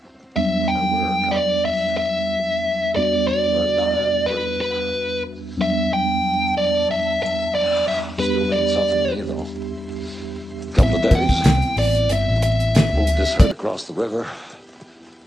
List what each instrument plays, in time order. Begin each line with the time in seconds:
0.36 tine electric piano E2 F#3 G3 B3 D4, lead electric guitar E5
0.68 lead electric guitar G5
1.31 lead electric guitar D5
1.65 lead electric guitar E5
1.97 lead electric guitar E5
2.96 tine electric piano E2 G3 B3 D4 F#4, lead electric guitar D5
3.28 lead electric guitar D5
4.26 lead electric guitar B4
4.61 lead electric guitar B4
5.57 tine electric piano E2 F#3 G3 B3 D4
5.62 lead electric guitar E5
5.93 lead electric guitar G5
6.58 lead electric guitar D5
6.91 lead electric guitar E5
7.23 lead electric guitar E5
7.55 lead electric guitar D5
7.88 lead electric guitar E5
8.18 tine electric piano E2 G3 B3 D4 G4, lead electric guitar B4
8.52 lead electric guitar D5
10.78 fingered electric bass A1, tine electric piano G3 B3 C4 E4, kick, closed hi-hat
10.83 lead electric guitar E5
11.11 fingered electric bass E2, kick, closed hi-hat
11.15 lead electric guitar G5
11.29 kick, closed hi-hat
11.44 fingered electric bass C2, snare, closed hi-hat
11.62 closed hi-hat
11.76 fingered electric bass A1, lead electric guitar D5, open hi-hat
11.95 closed hi-hat
12.09 fingered electric bass G1, lead electric guitar E5, closed hi-hat
12.28 fingered electric bass A1
12.42 lead electric guitar E5, closed hi-hat
12.60 closed hi-hat
12.75 snare, closed hi-hat
12.92 fingered electric bass D2
13.07 closed hi-hat
13.25 closed hi-hat
13.39 tine electric piano G3 A3 C4 E4, lead electric guitar D5, kick, closed hi-hat